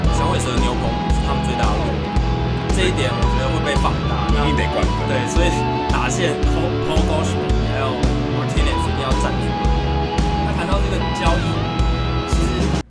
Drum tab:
CC |x---x---x---x---|x---x---x---x---|x---x---x---x---|x---x---x---x---|
SD |----o-------o---|----o-------o---|----o-------o---|----o-------o---|
BD |o---o---o---o---|o---o---o---o---|o---o---o---o---|o---o---o---o---|

CC |x---x---x---x---|x---x---x-------|
SD |----o-------o---|----o-------o-oo|
BD |o---o---o---o---|o---o---o---o---|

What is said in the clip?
响尾蛇的牛棚是他们最大的弱点嘛？对，这一点我觉得会被放大。你一定得灌分。对，所以 打线 Paul Goldschmidt 还有 Martinez 一定要站出来。那谈到这个交易，其实